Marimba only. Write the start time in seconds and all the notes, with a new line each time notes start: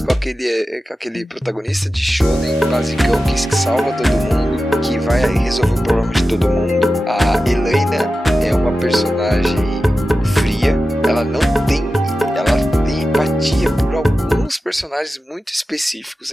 2.22 C#5
2.42 D#5
2.48 C#5
3.01 F5
3.53 G5
3.80 F5
4.06 D#5
4.59 C#5
4.85 C#5
6.43 C5
6.69 C5
7.22 F5
7.75 G#5
8.01 F5
8.28 D#5
8.80 C5
9.07 C5
10.64 C#5
10.90 C#5
11.43 F5
11.96 G5
12.22 F5
12.48 D#5
13.01 C#5
13.27 C#5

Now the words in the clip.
com aquele, com aquele protagonista de shonen basicão que salva todo mundo, que vai resolver o problema de todo mundo. A Helena é uma personagem fria. Ela não tem ela tem empatia por alguns personagens muito específicos.